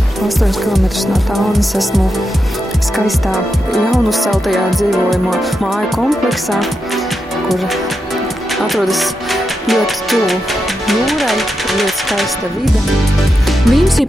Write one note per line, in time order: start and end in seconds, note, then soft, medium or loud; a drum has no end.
0.00 0.54 G1 medium
0.00 3.11 B2 medium
0.00 0.14 G3 medium
0.00 0.26 E4 medium
0.00 0.22 F#4 medium
0.00 0.14 G4 medium
0.00 0.14 A4 medium
0.00 1.96 A4 medium
0.00 0.14 B4 medium
0.00 0.14 E5 medium
0.00 6.28 E5 medium
0.07 0.55 B4 medium
0.16 0.44 G3 medium
0.16 0.75 G4 medium
0.16 0.44 G4 medium
0.16 0.44 A4 medium
0.16 0.44 B4 medium
0.16 0.44 G5 loud
0.16 closed hi-hat medium
0.26 0.35 E4 medium
0.36 0.46 E4 medium
0.36 kick medium
0.36 closed hi-hat medium
0.46 0.54 G3 medium
0.46 0.86 E4 medium
0.46 0.54 G4 medium
0.46 0.54 A4 medium
0.46 0.54 B4 medium
0.46 0.54 G5 medium
0.56 0.94 B1 medium
0.56 0.73 G3 medium
0.56 0.73 G4 medium
0.56 0.73 A4 medium
0.56 0.66 B4 medium
0.56 0.73 B4 medium
0.56 0.73 A5 loud
0.56 closed hi-hat medium
0.66 1.15 B4 medium
0.75 0.93 G3 medium
0.75 1.35 G4 medium
0.75 0.93 G4 medium
0.75 0.93 A4 medium
0.75 0.93 E5 medium
0.75 kick medium
0.75 closed hi-hat medium
0.86 0.95 E4 medium
0.95 1.76 E1 medium
0.95 1.23 G3 medium
0.95 1.06 E4 loud
0.95 1.23 G4 medium
0.95 1.23 A4 medium
0.95 1.23 B4 medium
0.95 1.23 E5 medium
0.95 closed hi-hat medium
1.06 1.45 E4 medium
1.15 1.25 B4 medium
1.15 kick medium
1.15 closed hi-hat medium
1.26 1.33 G3 loud
1.26 1.33 G4 medium
1.26 1.33 A4 medium
1.26 1.33 B4 medium
1.26 1.74 B4 medium
1.26 1.33 A5 loud
1.35 1.53 G3 loud
1.35 1.94 G4 medium
1.35 1.53 G4 medium
1.35 1.53 A4 medium
1.35 1.53 B4 medium
1.35 1.53 G5 loud
1.35 closed hi-hat medium
1.46 1.54 E4 medium
1.55 1.65 E4 loud
1.55 1.73 E5 medium
1.55 kick medium
1.55 closed hi-hat medium
1.65 2.05 E4 medium
1.75 2.13 D2 medium
1.75 2.03 G3 medium
1.75 2.03 G4 medium
1.75 2.03 A4 medium
1.75 1.85 B4 medium
1.75 2.03 B4 medium
1.75 2.03 G5 loud
1.75 closed hi-hat medium
1.85 2.34 B4 medium
1.95 2.54 G4 medium
1.95 kick medium
1.95 closed hi-hat medium
2.05 2.13 G3 medium
2.05 2.14 E4 medium
2.05 2.13 G4 medium
2.05 2.13 A4 medium
2.05 2.13 B4 medium
2.05 2.13 G5 medium
2.14 2.53 B1 medium
2.14 2.32 G3 medium
2.14 2.25 E4 medium
2.14 2.32 G4 medium
2.14 2.32 A4 medium
2.14 2.32 B4 medium
2.14 2.32 A5 loud
2.14 closed hi-hat medium
2.25 2.64 E4 medium
2.34 2.52 G3 medium
2.34 2.52 G4 medium
2.34 2.52 A4 medium
2.34 2.44 B4 medium
2.34 2.52 B4 medium
2.34 2.52 E5 medium
2.34 kick loud
2.34 closed hi-hat medium
2.45 2.93 B4 medium
2.54 2.82 G3 medium
2.54 4.90 G4 medium
2.54 2.82 G4 medium
2.54 2.82 A4 medium
2.54 2.82 B4 medium
2.54 2.82 E5 medium
2.54 closed hi-hat medium
2.65 2.74 E4 medium
2.74 2.84 E4 medium
2.74 kick medium
2.74 closed hi-hat medium
2.85 2.92 G3 loud
2.85 3.20 E4 loud
2.85 2.92 G4 medium
2.85 2.92 A4 medium
2.85 2.92 B4 medium
2.85 2.92 A5 loud
2.94 3.12 G3 medium
2.94 3.12 G4 medium
2.94 3.12 A4 medium
2.94 3.04 B4 medium
2.94 3.12 B4 medium
2.94 3.12 G5 loud
2.94 closed hi-hat medium
3.04 3.60 B4 medium
3.14 3.72 A#1 medium
3.14 3.32 A#3 medium
3.14 6.29 C4 medium
3.14 12.64 D4 medium
3.14 3.30 F4 medium
3.14 3.32 F4 medium
3.14 3.32 A4 medium
3.14 3.32 C5 medium
3.14 3.32 D5 medium
3.14 3.32 E5 medium
3.14 kick loud
3.14 closed hi-hat medium
3.24 3.33 E4 medium
3.34 3.62 A#3 medium
3.34 3.44 E4 loud
3.34 3.62 F4 medium
3.34 3.62 A4 medium
3.34 3.62 C5 medium
3.34 3.62 D5 medium
3.34 3.62 F5 loud
3.34 closed hi-hat medium
3.44 3.79 E4 medium
3.54 3.64 A#4 medium
3.54 kick medium
3.54 closed hi-hat medium
3.64 3.72 A#3 medium
3.64 3.72 F4 medium
3.64 3.72 A4 medium
3.64 4.13 A#4 medium
3.64 3.72 C5 medium
3.64 3.72 D5 medium
3.64 3.72 F5 medium
3.73 4.12 D2 medium
3.73 3.91 A#3 loud
3.73 3.90 F4 medium
3.73 3.91 F4 medium
3.73 3.91 A4 medium
3.73 3.91 C5 medium
3.73 3.91 D5 medium
3.73 3.91 G5 loud
3.73 closed hi-hat medium
3.84 3.93 E4 medium
3.93 4.11 A#3 medium
3.93 4.03 E4 medium
3.93 4.11 F4 medium
3.93 4.11 A4 medium
3.93 4.11 C5 medium
3.93 4.11 D5 medium
3.93 4.11 E5 medium
3.93 kick medium
3.93 closed hi-hat medium
4.04 4.39 E4 loud
4.13 4.92 F1 medium
4.13 4.41 A#3 medium
4.13 4.41 F4 medium
4.13 4.41 A4 medium
4.13 4.23 A#4 medium
4.13 4.41 C5 medium
4.13 4.41 D5 medium
4.13 4.41 E5 loud
4.13 closed hi-hat medium
4.24 4.72 A#4 medium
4.33 kick loud
4.33 closed hi-hat medium
4.43 4.51 A#3 loud
4.43 4.52 E4 medium
4.43 4.51 F4 medium
4.43 4.51 A4 medium
4.43 4.51 C5 medium
4.43 4.51 D5 medium
4.43 4.51 G5 loud
4.53 4.71 A#3 loud
4.53 4.63 E4 loud
4.53 4.71 F4 medium
4.53 4.71 A4 medium
4.53 4.71 C5 medium
4.53 4.71 D5 medium
4.53 4.71 F5 loud
4.53 closed hi-hat medium
4.63 4.99 E4 loud
4.73 4.91 A#3 medium
4.73 4.91 F4 medium
4.73 4.91 A4 medium
4.73 4.83 A#4 medium
4.73 4.91 C5 medium
4.73 4.91 D5 medium
4.73 4.91 E5 medium
4.73 kick medium
4.73 closed hi-hat medium
4.83 5.32 A#4 medium
4.93 5.31 F1 medium
4.93 5.21 A#3 loud
4.93 5.09 F4 medium
4.93 5.21 F4 medium
4.93 5.21 A4 medium
4.93 5.21 C5 medium
4.93 5.21 D5 medium
4.93 5.21 F5 loud
4.93 closed hi-hat medium
5.03 5.12 E4 medium
5.13 5.23 E4 medium
5.13 kick medium
5.13 closed hi-hat medium
5.23 5.31 A#3 medium
5.23 5.58 E4 loud
5.23 5.31 F4 medium
5.23 5.31 A4 medium
5.23 5.31 C5 medium
5.23 5.31 D5 medium
5.23 5.31 F5 loud
5.32 5.94 D2 medium
5.32 5.50 A#3 loud
5.32 5.50 F4 medium
5.32 5.50 A4 medium
5.32 5.43 A#4 medium
5.32 5.50 C5 medium
5.32 5.50 D5 medium
5.32 5.50 G5 loud
5.32 closed hi-hat medium
5.43 5.98 A#4 medium
5.52 5.70 A#3 medium
5.52 5.69 F4 medium
5.52 5.70 F4 medium
5.52 5.70 A4 medium
5.52 5.70 C5 medium
5.52 5.70 D5 medium
5.52 5.70 E5 medium
5.52 kick loud
5.52 closed hi-hat medium
5.63 5.72 E4 medium
5.72 6.02 E4 loud
5.72 closed hi-hat medium
5.83 5.94 A#3 medium
5.83 5.94 F4 medium
5.83 5.94 A4 medium
5.83 6.38 C5 medium
5.83 5.94 C5 medium
5.83 5.94 D5 medium
5.83 5.94 F5 medium
5.92 6.31 F1 loud
5.92 6.18 A4 medium
5.92 kick loud
5.92 closed hi-hat medium
6.03 6.20 A#3 medium
6.03 6.62 E4 medium
6.03 6.20 F4 medium
6.03 6.20 A4 medium
6.03 6.20 C5 medium
6.03 6.20 D5 medium
6.03 6.20 E5 medium
6.12 6.38 A#4 medium
6.12 closed hi-hat medium
6.22 6.30 A#3 medium
6.22 6.30 F4 medium
6.22 6.30 A4 medium
6.22 6.30 C5 medium
6.22 8.07 D5 medium
6.22 6.30 D5 medium
6.22 6.30 F5 medium
6.32 6.90 E1 medium
6.32 6.49 E3 medium
6.32 9.47 G3 medium
6.32 9.47 F#4 medium
6.32 6.42 B4 medium
6.32 kick medium
6.32 clap soft
6.32 closed hi-hat medium
6.32 riser medium
6.42 6.71 B4 medium
6.52 6.80 E3 loud
6.52 6.80 B3 medium
6.52 7.11 F#4 medium
6.52 6.80 F#4 medium
6.52 6.80 G4 medium
6.52 6.80 E5 loud
6.52 closed hi-hat medium
6.62 6.81 E4 medium
6.62 clap soft
6.71 6.91 B4 medium
6.71 kick medium
6.71 closed hi-hat medium
6.82 6.90 E3 medium
6.82 6.90 B3 medium
6.82 7.21 E4 loud
6.82 6.90 F#4 medium
6.82 6.90 G4 medium
6.82 6.90 E5 loud
6.91 7.30 G1 medium
6.91 7.09 E3 loud
6.91 7.09 B3 medium
6.91 7.09 F#4 medium
6.91 7.09 G4 medium
6.91 7.01 B4 medium
6.91 7.09 F#5 loud
6.91 clap medium
6.91 closed hi-hat medium
7.02 7.31 B4 medium
7.11 7.29 E3 medium
7.11 7.29 B3 medium
7.11 7.70 F#4 medium
7.11 7.29 F#4 medium
7.11 7.29 G4 medium
7.11 7.29 D5 medium
7.11 kick loud
7.11 clap medium
7.11 closed hi-hat medium
7.22 7.41 E4 medium
7.31 8.12 D1 loud
7.31 7.59 E3 medium
7.31 7.59 B3 medium
7.31 7.59 F#4 medium
7.31 7.59 G4 medium
7.31 7.51 B4 medium
7.31 7.59 D5 medium
7.31 closed hi-hat medium
7.42 7.81 E4 loud
7.51 7.61 B4 medium
7.51 kick loud
7.51 closed hi-hat medium
7.61 7.69 E3 loud
7.61 7.69 B3 medium
7.61 7.69 F#4 medium
7.61 7.69 G4 medium
7.61 7.90 B4 medium
7.61 7.69 F#5 loud
7.71 7.89 E3 loud
7.71 7.89 B3 medium
7.71 8.30 F#4 medium
7.71 7.89 F#4 medium
7.71 7.89 G4 medium
7.71 7.89 E5 loud
7.71 clap medium
7.71 closed hi-hat medium
7.81 8.01 E4 medium
7.91 8.08 E3 medium
7.91 8.08 B3 medium
7.91 8.08 F#4 medium
7.91 8.08 G4 medium
7.91 8.10 B4 medium
7.91 8.08 D5 medium
7.91 kick medium
7.91 clap medium
7.91 closed hi-hat medium
8.01 8.41 E4 medium
8.10 8.49 B1 medium
8.10 8.38 E3 loud
8.10 8.38 B3 medium
8.10 8.38 F#4 medium
8.10 8.38 G4 medium
8.10 8.21 B4 medium
8.10 8.38 E5 loud
8.10 closed hi-hat medium
8.21 8.50 B4 medium
8.30 8.90 F#4 medium
8.30 kick medium
8.30 closed hi-hat medium
8.41 8.49 E3 medium
8.41 8.49 B3 medium
8.41 8.60 E4 medium
8.41 8.49 F#4 medium
8.41 8.49 G4 medium
8.41 8.49 E5 loud
8.50 8.89 G1 medium
8.50 8.68 E3 loud
8.50 8.68 B3 medium
8.50 8.68 F#4 medium
8.50 8.68 G4 medium
8.50 8.70 B4 medium
8.50 8.68 F#5 loud
8.50 clap medium
8.50 closed hi-hat medium
8.61 9.00 E4 medium
8.70 8.88 E3 medium
8.70 8.88 B3 medium
8.70 8.88 F#4 medium
8.70 8.88 G4 medium
8.70 8.88 D5 medium
8.70 kick loud
8.70 clap medium
8.70 closed hi-hat medium
8.81 9.10 B4 medium
8.90 9.18 E3 medium
8.90 9.18 B3 medium
8.90 9.49 F#4 medium
8.90 9.18 F#4 medium
8.90 9.18 G4 medium
8.90 9.18 D5 medium
8.90 closed hi-hat medium
9.00 9.20 E4 medium
9.00 clap medium
9.10 9.30 B4 medium
9.10 kick loud
9.10 closed hi-hat medium
9.20 9.28 E3 loud
9.20 9.28 B3 medium
9.20 9.60 E4 loud
9.20 9.28 F#4 medium
9.20 9.28 G4 loud
9.20 9.28 F#5 loud
9.30 9.47 E3 medium
9.30 9.47 B3 medium
9.30 9.47 F#4 medium
9.30 9.47 G4 medium
9.30 9.40 B4 medium
9.30 9.47 E5 loud
9.30 clap medium
9.30 closed hi-hat medium
9.40 9.69 B4 medium
9.49 10.08 F#1 medium
9.49 9.67 F#3 medium
9.49 12.64 A3 medium
9.49 12.64 C#4 medium
9.49 12.64 E4 medium
9.49 9.67 F#4 medium
9.49 10.09 F#4 medium
9.49 9.67 A4 medium
9.49 9.67 C#5 medium
9.49 9.67 D5 medium
9.49 9.67 E5 medium
9.49 kick medium
9.49 clap medium
9.49 closed hi-hat medium
9.60 9.80 E4 medium
9.69 9.97 F#3 loud
9.69 9.97 F#4 medium
9.69 9.97 A4 medium
9.69 9.89 B4 medium
9.69 9.97 C#5 medium
9.69 9.97 D5 medium
9.69 9.97 F#5 loud
9.69 clap medium
9.69 closed hi-hat medium
9.80 10.20 E4 loud
9.89 kick loud
9.89 clap medium
9.89 closed hi-hat medium
10.00 10.08 F#3 medium
10.00 10.08 F#4 medium
10.00 10.08 A4 medium
10.00 10.29 B4 medium
10.00 10.08 C#5 medium
10.00 10.08 D5 medium
10.00 10.08 F#5 loud
10.09 10.48 A1 medium
10.09 10.27 F#3 loud
10.09 10.27 F#4 medium
10.09 10.68 F#4 medium
10.09 10.27 A4 medium
10.09 10.27 C#5 medium
10.09 10.27 D5 medium
10.09 10.27 A5 loud
10.09 clap medium
10.09 closed hi-hat medium
10.20 10.39 E4 medium
10.29 10.49 B4 medium
10.29 kick medium
10.29 clap medium
10.29 closed hi-hat medium
10.40 10.79 E4 loud
10.49 11.30 E1 loud
10.49 10.77 F#3 medium
10.49 10.77 F#4 medium
10.49 10.77 A4 medium
10.49 10.59 B4 medium
10.49 10.77 C#5 medium
10.49 10.77 D5 medium
10.49 10.77 E5 loud
10.49 clap medium
10.49 closed hi-hat medium
10.60 10.88 B4 medium
10.69 kick loud
10.69 clap medium
10.69 closed hi-hat medium
10.79 10.87 F#3 loud
10.79 10.99 E4 medium
10.79 10.87 F#4 medium
10.79 10.87 A4 medium
10.79 10.87 C#5 loud
10.79 10.87 D5 medium
10.79 10.87 A5 loud
10.89 11.06 F#3 loud
10.89 11.06 F#4 medium
10.89 11.06 A4 medium
10.89 11.08 B4 medium
10.89 11.06 C#5 medium
10.89 11.06 D5 medium
10.89 11.06 F#5 loud
10.89 clap medium
10.89 closed hi-hat medium
10.99 11.39 E4 loud
11.09 11.19 B4 medium
11.09 kick loud
11.09 clap medium
11.09 closed hi-hat medium
11.19 11.48 B4 medium
11.19 clap medium
11.28 11.67 C#2 medium
11.28 11.56 F#3 medium
11.28 11.56 F#4 medium
11.28 11.88 F#4 medium
11.28 11.56 A4 medium
11.28 11.56 C#5 medium
11.28 11.56 D5 medium
11.28 11.56 F#5 loud
11.28 clap loud
11.28 closed hi-hat medium
11.39 11.59 E4 medium
11.39 clap medium
11.48 11.68 B4 medium
11.48 kick loud
11.48 clap loud
11.48 closed hi-hat medium
11.59 11.67 F#3 medium
11.59 11.98 E4 loud
11.59 11.67 F#4 medium
11.59 11.67 A4 medium
11.59 11.67 C#5 medium
11.59 11.67 D5 medium
11.59 11.67 F#5 loud
11.59 clap medium
11.68 12.07 A1 medium
11.68 11.86 F#3 loud
11.68 11.86 F#4 medium
11.68 11.86 A4 medium
11.68 11.78 B4 medium
11.68 11.86 C#5 medium
11.68 11.86 D5 medium
11.68 11.86 A5 loud
11.68 clap loud
11.68 closed hi-hat medium
11.79 12.67 B4 medium
11.79 clap medium
11.88 12.06 F#3 medium
11.88 12.06 F#4 medium
11.88 12.08 F#4 medium
11.88 12.06 A4 medium
11.88 12.06 C#5 medium
11.88 12.06 D5 medium
11.88 kick loud
11.88 clap loud
11.88 closed hi-hat medium
11.99 12.98 E4 medium
11.99 clap medium
12.08 12.18 F#4 medium
12.08 clap loud
12.08 closed hi-hat medium
12.18 12.28 F#3 medium
12.18 12.94 F#4 medium
12.18 12.28 F#4 medium
12.18 12.28 A4 medium
12.18 12.28 C#5 medium
12.18 12.28 D5 medium
12.18 12.28 F#5 medium
12.18 clap medium
12.48 high tom medium
12.58 mid tom medium
12.68 13.26 G1 medium
12.68 12.85 G3 medium
12.68 12.84 D4 medium
12.68 12.85 G4 medium
12.68 12.85 A4 medium
12.68 12.78 B4 medium
12.68 12.85 B4 medium
12.68 12.84 D5 loud
12.68 12.85 E5 medium
12.68 kick loud
12.68 closed hi-hat medium
12.68 crash loud
12.68 downlifter medium
12.78 13.07 B4 medium
12.87 13.15 G3 loud
12.87 13.11 D4 medium
12.87 13.15 G4 medium
12.87 13.47 G4 medium
12.87 13.15 A4 medium
12.87 13.15 B4 medium
12.87 13.11 D5 medium
12.87 13.15 G5 loud
12.87 closed hi-hat medium
12.98 13.18 E4 medium
13.07 13.27 B4 medium
13.07 closed hi-hat medium
13.18 13.26 G3 medium
13.18 13.41 D4 medium
13.18 13.57 E4 loud
13.18 13.26 G4 medium
13.18 13.26 A4 medium
13.18 13.26 B4 medium
13.18 13.41 D5 loud
13.18 13.26 G5 loud
13.27 13.66 B1 medium
13.27 13.45 G3 loud
13.27 13.45 G4 medium
13.27 13.45 A4 medium
13.27 13.45 B4 medium
13.27 13.37 B4 medium
13.27 13.45 A5 loud
13.27 kick loud
13.27 closed hi-hat medium
13.38 13.67 B4 medium
13.47 13.65 G3 medium
13.47 13.71 D4 medium
13.47 14.00 G4 medium
13.47 13.65 G4 medium
13.47 13.65 A4 medium
13.47 13.65 B4 medium
13.47 13.71 D5 loud
13.47 13.65 E5 medium
13.47 snare loud
13.47 closed hi-hat medium
13.58 13.77 E4 medium
13.67 14.00 E1 loud
13.67 13.95 G3 medium
13.67 13.95 G4 medium
13.67 13.95 A4 medium
13.67 13.95 B4 medium
13.67 13.86 B4 medium
13.67 13.95 E5 medium
13.67 closed hi-hat medium
13.78 14.00 E4 loud
13.87 13.97 B4 medium
13.87 closed hi-hat medium